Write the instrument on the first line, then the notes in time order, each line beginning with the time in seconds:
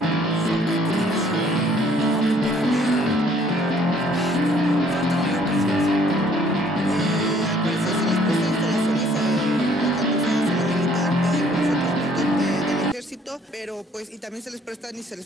overdriven electric guitar
0.03 A2 E3
0.23 A2 E3
0.46 A2 E3
0.67 A2 E3
0.90 A2 F#3
1.12 A2 F#3
1.34 A2 E3
1.55 A2 E3
1.77 D3 A3
1.99 D3 A3
2.21 D3 A3
2.42 D3 A3
2.63 D3 B3
2.85 D3 B3
3.06 D3 A3
3.27 D3 A3
3.49 F2 C3
3.71 F2 C3
3.92 F2 C3
4.14 F2 C3
4.35 F2 D3
4.57 F2 D3
4.80 F2 C3
5.03 F2 C3
5.23 G2 D3
5.45 G2 D3
5.68 G2 D3
5.87 G2 D3
6.10 G2 E3
6.32 G2 E3
6.54 G2 D3
6.76 G2 D3
6.99 A2 E3
7.20 A2 E3
7.42 A2 E3
7.64 A2 E3
7.86 A2 F#3
8.08 A2 F#3
8.29 A2 E3
8.52 A2 E3
8.73 D3 A3
8.95 D3 A3
9.16 D3 A3
9.37 D3 A3
9.59 D3 B3
9.80 D3 B3
10.02 D3 A3
10.23 D3 A3
10.46 F2 C3
10.67 F2 C3
10.88 F2 C3
11.11 F2 C3
11.33 F2 D3
11.54 F2 D3
11.74 F2 C3
11.96 F2 C3
12.18 G2 D3
12.40 G2 D3
12.61 G2 D3
12.83 G2 D3